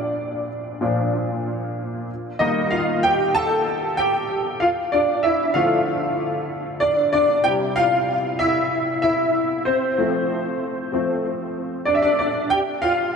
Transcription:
grand piano
Already playing: A#2 F3 D4 F4 D5 F5
0.81 A#2 F3 D4
2.39 D#3 G3 A#3 D#4 D#5
2.71 F4 F5
3.03 G4 G5
3.35 A4 A5
3.97 G4 G5
4.60 F4 F5
4.92 D4 D5
5.23 E4 E5
5.54 D3 F3 A3 F4 F5
6.80 D4 D5
7.13 D4 D5
7.44 C3 G3 E4 G4 G5
7.76 F4 F5
8.39 E4 E5
9.02 E4 E5
9.65 C4 C5
9.98 F3 A3 C4
10.92 F3 A3 C4
11.85 D4 D5
11.95 E5
12.02 D4 D5
12.19 D4 D5
12.50 G4 G5
12.82 F4 F5

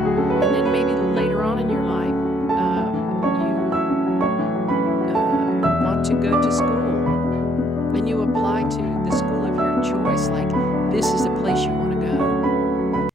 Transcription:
grand piano
Already playing: D2 A2 F#4
0.03 F#3 G#4
0.17 C#4 A4
0.30 B4
0.36 F#4
0.42 C#5
0.50 C#4
0.65 F#4 B4
0.83 C#4
1.00 F#3
1.16 D2 B4
1.37 A2
1.54 F#3
1.69 C#4 A4
1.89 F#4
2.07 C#4
2.25 F#4
2.42 C#4
2.49 A4 A5
2.59 F#3
2.76 A2
2.94 E3
3.08 F#3
3.23 C#4 C#5 C#6
3.40 E4
3.57 F#4
3.72 E4 E5 E6
3.90 C#4
4.06 F#3
4.21 A2 C#5 C#6
4.39 E3
4.55 F#3
4.68 C#4 B4 B5
4.86 E4
5.01 F#4
5.15 E4 A4 A5
5.32 C#4
5.48 F#3
5.63 E2 E5 E6
5.81 B2
5.96 G#3
6.12 B3
6.26 D4
6.33 D5 D6
6.44 B3
6.58 D4 C#5 C#6
6.77 B3
6.92 G#3
7.06 E2 B4 B5
7.24 B2
7.42 G#3
7.58 B3
7.76 D4
7.93 B3
8.10 D4
8.28 B3
8.35 A4 A5
8.45 G#3
8.61 D2
8.79 A2
8.96 F#3
9.10 B3 C#5 C#6
9.28 D4
9.44 F#4
9.58 D4 E5 E6
9.77 B3
9.93 F#3
10.05 D2 C#5 C#6
10.24 A2
10.40 F#3
10.53 B3 B4 B5
10.72 D4
10.89 F#4
11.03 D4 A4 A5
11.19 B3
11.35 F#3
11.48 D2 F#4 F#5
11.65 A2
11.80 F#3
11.97 A3
12.12 C#4
12.20 C#5 C#6
12.29 A3
12.43 C#4 B4 B5
12.62 A3
12.79 F#3
12.93 D2 B4 B5

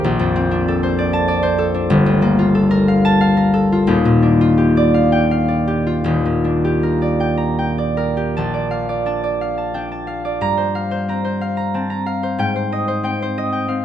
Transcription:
harp
Already playing: C4 A#4 C5 A#5
0.04 A#1
0.19 F2
0.36 C4
0.51 D4
0.68 A4
0.83 C5
0.99 D5
1.13 A5
1.28 D5
1.43 C5
1.58 A4
1.74 D4
1.90 G1
2.06 D2
2.22 A#3
2.39 F4
2.55 A4
2.71 A#4
2.88 F5
3.05 A5
3.21 F5
3.37 A#4
3.54 A4
3.72 F4
3.87 D#1 D#2
4.05 A#2
4.22 D4
4.41 F4
4.58 G4
4.77 D5
4.94 F5
5.12 G5
5.31 F5
5.48 D5
5.67 G4
5.87 F4
6.04 D#1 D#2
6.26 A#2
6.44 D4
6.65 G4
6.83 A#4
7.02 D5
7.20 G5
7.37 A#5
7.59 G5
7.78 D5
7.97 A#4
8.17 G4
8.37 A#1 A5
8.54 D5
8.71 F5
8.89 D5
9.06 D4 A5
9.24 D5
9.41 F5
9.58 A5
9.74 D4 G5
9.92 A5
10.07 F5
10.25 D5
10.41 G2 A#5
10.57 C5
10.75 F5
10.91 C5
11.08 C4 A#5
11.25 C5
11.41 F5
11.57 A#5
11.74 C4 A5
11.90 A#5
12.06 F5
12.23 C5
12.38 G#2 G5
12.56 C5
12.72 D#5
12.88 C5
13.03 C4 G5
13.22 C5
13.38 D#5
13.53 G5
13.68 C4 F5

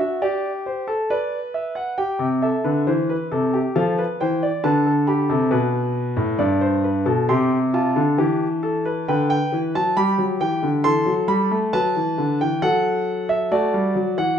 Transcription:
grand piano
0.00 F#4 E5
0.22 G4 D5
0.66 C5
0.87 A4
1.10 B4 D5
1.54 E5
1.75 F#5
1.98 G4 G5
2.19 C3
2.42 A4 E5
2.64 D3 B4
2.87 E3 C5
3.10 B4
3.31 C3 A4
3.54 G4
3.75 F3 A4 F5
3.98 B4
4.21 E3 C5 G5
4.43 D5
4.64 D3 B4 A5
4.86 A4
5.07 G4 B5
5.29 C3 A4
5.51 B2 B4
6.17 A2
6.39 G2 D5
6.61 C5
6.84 B4
7.06 B2 A4
7.29 C3 G4 C6
7.74 F4 A5
7.96 D3
8.18 E3 G4
8.63 A4
8.85 B4
9.08 D3 B4 G5
9.30 G5
9.52 E3
9.75 F#3 A5
9.97 G3 G4 B5
10.18 F#3
10.41 E3 G5
10.63 D3
10.84 E3 A4 C6
11.06 F#3
11.28 G3 B5
11.51 A3
11.73 F#3 B4 A5
11.96 E3
12.18 D3
12.41 E3 G5
12.62 F#3 A4 F#5
13.29 E5
13.51 A3 F#4 D5
13.74 G3
13.95 F#3
14.18 E3 F#5

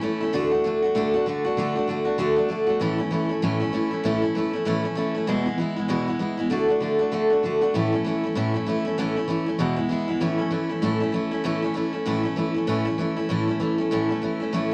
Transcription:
steel-string acoustic guitar
0.01 E3 A3 C#4 E4
0.21 A3 C#4 E4
0.33 D3 A3 D4 F#4
0.51 A3 D4 F#4
0.64 D3 A3 D4 F#4
0.82 A3 D4 F#4
0.95 D3 A3 D4 F#4
1.14 A3 D4 F#4
1.26 D3 A3 D4 F#4
1.44 A3 D4 F#4
1.57 D3 A3 D4 F#4
1.75 A3 D4 F#4
1.88 D3 A3 D4 F#4
2.05 A3 D4 F#4
2.18 D3 A3 D4 F#4
2.36 A3 D4 F#4
2.49 D3 A3 D4 F#4
2.67 A3 D4 F#4
2.80 A2 E3 A3 C#4 E4
2.98 A3 C#4 E4
3.11 E3 A3 C#4 E4
3.29 A3 C#4 E4
3.42 A2 E3 A3 C#4 E4
3.60 A3 C#4 E4
3.73 E3 A3 C#4 E4
3.91 A3 C#4 E4
4.04 A2 E3 A3 C#4 E4
4.22 A3 C#4 E4
4.35 E3 A3 C#4 E4
4.53 A3 C#4 E4
4.65 A2 E3 A3 C#4 E4
4.83 A3 C#4 E4
4.95 E3 A3 C#4 E4
5.14 A3 C#4 E4
5.27 E2 B2 E3 G#3 B3 E4
5.46 E3 G#3 B3 E4
5.58 E3 G#3 B3 E4
5.76 E3 G#3 B3 E4
5.88 E2 B2 E3 G#3 B3 E4
6.06 E3 G#3 B3 E4
6.19 E3 G#3 B3 E4
6.37 E3 G#3 B3 E4
6.50 D3 A3 D4 F#4
6.68 A3 D4 F#4
6.80 D3 A3 D4 F#4
6.99 A3 D4 F#4
7.12 D3 A3 D4 F#4
7.30 A3 D4 F#4
7.43 D3 A3 D4 F#4
7.61 A3 D4 F#4
7.74 A2 E3 A3 C#4 E4
7.92 A3 C#4 E4
8.04 E3 A3 C#4 E4
8.23 A3 C#4 E4
8.35 A2 E3 A3 C#4 E4
8.54 A3 C#4 E4
8.66 E3 A3 C#4 E4
8.85 A3 C#4 E4
8.98 A2 E3 A3 C#4 E4
9.16 A3 C#4 E4
9.28 E3 A3 C#4 E4
9.46 A3 C#4 E4
9.59 E2 B2 E3 G#3 B3 E4
9.76 E3 G#3 B3 E4
9.89 E3 G#3 B3 E4
10.08 E3 G#3 B3 E4
10.20 A2 E3 A3 C#4 E4
10.38 A3 C#4 E4
10.51 E3 A3 C#4 E4
10.69 A3 C#4 E4
10.82 A2 E3 A3 C#4 E4
11.00 A3 C#4 E4
11.12 E3 A3 C#4 E4
11.31 A3 C#4 E4
11.44 A2 E3 A3 C#4 E4
11.62 A3 C#4 E4
11.74 E3 A3 C#4 E4
11.93 A3 C#4 E4
12.05 A2 E3 A3 C#4 E4
12.23 A3 C#4 E4
12.36 E3 A3 C#4 E4
12.54 A3 C#4 E4
12.67 A2 E3 A3 C#4 E4
12.85 A3 C#4 E4
12.98 E3 A3 C#4 E4
13.17 A3 C#4 E4
13.29 A2 E3 A3 C#4 E4
13.48 A3 C#4 E4
13.60 E3 A3 C#4 E4
13.78 A3 C#4 E4
13.91 A2 E3 A3 C#4 E4
14.09 A3 C#4 E4
14.22 E3 A3 C#4 E4
14.40 A3 C#4 E4
14.53 A2 E3 A3 C#4 E4

